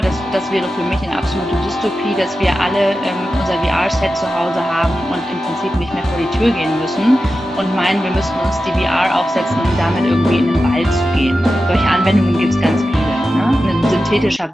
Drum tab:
CC |----------------|----------------|----------------|----------------|
HH |o-o-o-o-o-o-o-o-|o-o-o-o-o-o-o-o-|o-o-o-o-o-o-o-o-|o-o-o-o-o-o-o---|
SD |----------------|----------------|----------------|--------------o-|
FT |----------------|----------------|----------------|---------------o|
BD |o-----o-o-o-----|o-----o-o-o-----|o-----o-o-o-----|o-----o-o-o-----|

CC |x---------------|----------------|
HH |--o-o-o-o-o-o-o-|o-o-o-o-o-o-o-o-|
SD |----o-------o---|----o-------o---|
FT |----------------|----------------|
BD |o-----o-o-o---o-|------o---o-----|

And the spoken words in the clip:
dass das wäre für mich eine absolute Dystopie, dass wir alle ähm, unser VR-Set zu Hause haben und im Prinzip nicht mehr vor die Tür gehen müssen und meinen, wir müssten uns die VR aufsetzen, um damit irgendwie in den Wald zu gehen. Solche Anwendungen gibt es ganz viele. Ne? Ein synthetischer